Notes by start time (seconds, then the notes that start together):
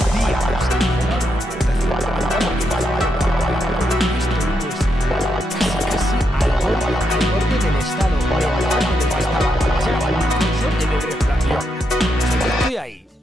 0.01 E1 E3 G3 F#4, kick, closed hi-hat, crash, impact
0.21 B1, closed hi-hat
0.41 E1, closed hi-hat
0.61 B1, closed hi-hat
0.71 F#4 G4 E5, shaker
0.81 snare, closed hi-hat
1.01 closed hi-hat
1.11 snare
1.16 A#1
1.21 closed hi-hat, shaker
1.41 closed hi-hat, shaker
1.51 shaker
1.61 E1, kick, closed hi-hat
1.81 closed hi-hat
1.91 E1
2.01 closed hi-hat
2.21 closed hi-hat
2.31 F#4 G4 E5, shaker
2.41 snare, closed hi-hat
2.51 E1
2.61 closed hi-hat, shaker
2.71 B1, shaker
2.81 closed hi-hat
3.01 F#4 G4 E5, kick, closed hi-hat
3.11 E1
3.21 E1, kick, closed hi-hat
3.41 B1, closed hi-hat
3.61 E1, closed hi-hat
3.81 B1, closed hi-hat
3.91 F#4 G4 E5, shaker
4.01 snare, closed hi-hat
4.21 closed hi-hat
4.31 snare
4.41 closed hi-hat, shaker
4.61 closed hi-hat, shaker
4.71 shaker
4.81 E1, kick, closed hi-hat
5.01 closed hi-hat
5.11 G1
5.21 closed hi-hat
5.41 closed hi-hat
5.51 shaker
5.61 F#1, snare, closed hi-hat
5.81 closed hi-hat, shaker
5.91 shaker
6.01 G1, closed hi-hat
6.21 kick, closed hi-hat
6.41 B1 D#3 B3, kick, closed hi-hat
6.61 A1, closed hi-hat
6.81 B1, closed hi-hat
7.01 A1, closed hi-hat
7.11 F#4 B4 D#5, shaker
7.21 snare, closed hi-hat
7.41 closed hi-hat
7.51 snare
7.56 G#1
7.61 closed hi-hat, shaker
7.81 closed hi-hat, shaker
7.91 shaker
8.01 B1, kick, closed hi-hat
8.21 closed hi-hat
8.31 B1
8.41 closed hi-hat
8.61 closed hi-hat
8.71 F#4 B4 D#5, shaker
8.81 snare, closed hi-hat
8.91 B1
9.01 closed hi-hat, shaker
9.11 A1, shaker
9.21 closed hi-hat
9.41 F#4 B4 D#5, kick, closed hi-hat
9.51 B1
9.61 B1, kick, closed hi-hat
9.81 A1, closed hi-hat
10.01 B1, closed hi-hat
10.21 A1, closed hi-hat
10.31 F#4 B4 D#5, shaker
10.41 snare, closed hi-hat
10.61 closed hi-hat
10.71 snare
10.76 G#1
10.81 closed hi-hat, shaker
11.01 closed hi-hat, shaker
11.11 shaker
11.21 B1, kick, closed hi-hat
11.41 closed hi-hat
11.51 D#2
11.61 closed hi-hat
11.81 kick, closed hi-hat
11.91 F#4 B4 D#5, shaker
12.01 B1, snare, closed hi-hat, reverse cymbal
12.21 closed hi-hat, shaker
12.31 shaker
12.41 A1, closed hi-hat
12.61 F#4 B4 D#5, kick, closed hi-hat